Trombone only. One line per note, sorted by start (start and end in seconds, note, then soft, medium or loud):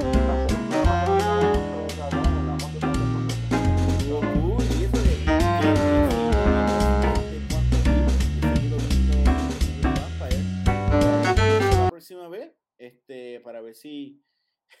0.03 0.50 C4 medium
0.73 0.84 D#4 medium
0.86 1.08 F4 medium
1.07 1.23 G4 medium
1.21 1.55 G#4 medium
5.29 5.43 D#4 medium
5.42 5.62 F4 loud
5.63 5.78 D#4 medium
5.76 6.12 D4 medium
6.11 6.34 A#3 medium
6.32 7.37 G#3 medium
10.92 11.23 D4 medium
11.27 11.32 F#4 medium
11.39 11.58 A4 medium
11.62 11.76 G4 medium
11.75 11.89 F#4 medium